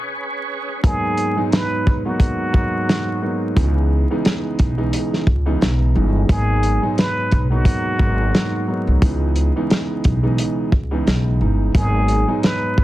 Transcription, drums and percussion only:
0.84 kick loud
0.84 closed hi-hat loud
1.17 closed hi-hat medium
1.52 snare loud
1.52 closed hi-hat medium
1.87 kick medium
2.20 kick loud
2.20 closed hi-hat medium
2.54 kick loud
2.89 snare loud
2.89 closed hi-hat medium
3.57 kick loud
3.57 closed hi-hat loud
4.25 snare loud
4.25 closed hi-hat medium
4.59 kick medium
4.59 closed hi-hat medium
4.93 closed hi-hat medium
5.14 snare soft
5.27 kick medium
5.62 snare loud
5.62 closed hi-hat medium
6.29 kick loud
6.29 closed hi-hat loud
6.63 closed hi-hat medium
6.98 snare loud
6.98 closed hi-hat medium
7.31 kick medium
7.31 closed hi-hat medium
7.65 kick loud
7.65 closed hi-hat medium
7.99 kick medium
8.35 snare loud
8.35 closed hi-hat medium
9.02 kick loud
9.02 closed hi-hat loud
9.36 closed hi-hat medium
9.70 snare loud
9.70 closed hi-hat medium
10.04 kick medium
10.04 closed hi-hat medium
10.38 closed hi-hat medium
10.72 kick loud
11.07 snare loud
11.07 closed hi-hat medium
11.75 kick loud
11.75 closed hi-hat loud
12.08 closed hi-hat medium
12.43 snare loud
12.43 closed hi-hat medium
12.78 kick medium

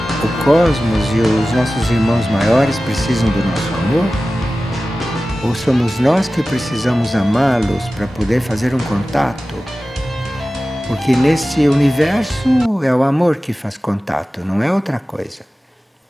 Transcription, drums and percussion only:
0.09 snare loud
0.09 open hi-hat medium
0.53 snare soft
0.66 kick loud
0.66 open hi-hat medium
0.95 kick loud
1.24 snare loud
1.24 open hi-hat medium
1.82 kick loud
1.82 open hi-hat medium
2.40 snare loud
2.40 open hi-hat medium
2.85 snare soft
2.98 kick loud
2.98 open hi-hat medium
3.27 kick loud
3.55 snare loud
3.55 open hi-hat medium
4.13 kick loud
4.13 open hi-hat medium
4.42 kick medium
4.72 snare medium
5.00 snare loud
5.15 snare medium
5.29 kick loud
5.29 crash loud
5.58 ride medium
5.88 ride medium
6.17 ride medium
6.46 snare loud
6.46 ride medium
6.75 ride medium
7.04 ride medium
7.34 ride medium
7.62 kick loud
7.62 ride medium
7.92 ride medium
8.21 kick medium
8.21 ride medium
8.51 ride medium
8.79 snare medium
8.79 ride medium
9.08 ride medium
9.38 ride medium
9.68 snare soft
9.68 ride medium
9.96 kick loud
9.96 ride medium
10.25 ride medium
10.55 ride medium
10.84 ride medium
11.13 snare medium
11.13 ride medium
11.43 snare soft
11.43 ride medium
11.72 ride medium
12.01 ride medium
12.30 kick loud
12.30 ride medium
12.60 ride medium

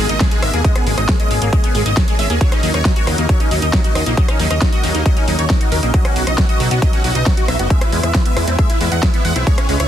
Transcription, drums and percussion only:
0.09 closed hi-hat medium
0.20 kick loud
0.20 snare loud
0.20 closed hi-hat medium
0.31 closed hi-hat medium
0.42 cross-stick medium
0.42 open hi-hat loud
0.53 closed hi-hat medium
0.64 kick loud
0.64 closed hi-hat medium
0.76 cross-stick medium
0.76 closed hi-hat medium
0.87 open hi-hat loud
0.98 cross-stick medium
0.98 closed hi-hat medium
1.09 kick loud
1.09 snare loud
1.09 closed hi-hat medium
1.20 closed hi-hat medium
1.31 open hi-hat medium
1.42 closed hi-hat medium
1.53 kick loud
1.53 closed hi-hat medium
1.64 closed hi-hat medium
1.75 open hi-hat loud
1.86 closed hi-hat medium
1.97 kick loud
1.97 snare loud
1.97 closed hi-hat medium
2.08 closed hi-hat medium
2.19 open hi-hat loud
2.30 closed hi-hat medium
2.41 kick loud
2.41 closed hi-hat medium
2.52 cross-stick medium
2.52 closed hi-hat medium
2.63 open hi-hat loud
2.74 cross-stick medium
2.74 closed hi-hat medium
2.85 kick loud
2.85 snare loud
2.85 closed hi-hat medium
2.96 closed hi-hat medium
3.07 cross-stick medium
3.07 open hi-hat loud
3.18 closed hi-hat medium
3.29 kick loud
3.29 closed hi-hat medium
3.40 closed hi-hat medium
3.51 open hi-hat loud
3.62 closed hi-hat medium
3.73 kick loud
3.73 snare loud
3.73 closed hi-hat medium
3.84 closed hi-hat medium
3.95 cross-stick medium
3.95 open hi-hat loud
4.06 closed hi-hat medium
4.17 kick loud
4.17 closed hi-hat medium
4.28 cross-stick medium
4.28 closed hi-hat medium
4.39 open hi-hat loud
4.51 cross-stick medium
4.51 closed hi-hat medium
4.61 kick loud
4.61 snare loud
4.61 closed hi-hat medium
4.73 closed hi-hat medium
4.84 open hi-hat medium
4.95 closed hi-hat medium
5.06 kick loud
5.06 closed hi-hat medium
5.17 closed hi-hat medium
5.28 open hi-hat loud
5.39 closed hi-hat medium
5.50 kick loud
5.50 snare loud
5.50 closed hi-hat medium
5.61 closed hi-hat medium
5.72 open hi-hat loud
5.83 closed hi-hat medium
5.94 kick loud
5.94 closed hi-hat medium
6.05 cross-stick medium
6.05 closed hi-hat medium
6.16 open hi-hat loud
6.27 cross-stick medium
6.27 closed hi-hat medium
6.38 kick loud
6.38 snare loud
6.38 closed hi-hat medium
6.49 closed hi-hat medium
6.60 open hi-hat medium
6.71 closed hi-hat medium
6.82 kick loud
6.82 closed hi-hat medium
6.93 closed hi-hat medium
7.04 open hi-hat loud
7.15 closed hi-hat medium
7.26 kick loud
7.26 snare loud
7.26 closed hi-hat medium
7.37 closed hi-hat medium
7.48 cross-stick medium
7.48 open hi-hat loud
7.59 closed hi-hat medium
7.70 kick loud
7.70 closed hi-hat medium
7.81 cross-stick medium
7.81 closed hi-hat medium
7.92 open hi-hat loud
8.03 cross-stick medium
8.03 closed hi-hat medium
8.14 kick loud
8.14 snare loud
8.14 closed hi-hat medium
8.26 closed hi-hat medium
8.37 cross-stick medium
8.37 open hi-hat medium
8.48 closed hi-hat medium
8.59 kick loud
8.59 closed hi-hat medium
8.70 closed hi-hat medium
8.81 open hi-hat loud
8.92 closed hi-hat medium
9.03 kick loud
9.03 snare loud
9.03 closed hi-hat medium
9.14 closed hi-hat medium
9.25 open hi-hat medium
9.36 closed hi-hat medium
9.47 kick loud
9.47 closed hi-hat medium
9.58 cross-stick medium
9.58 closed hi-hat medium
9.69 open hi-hat loud
9.80 cross-stick medium
9.80 closed hi-hat medium

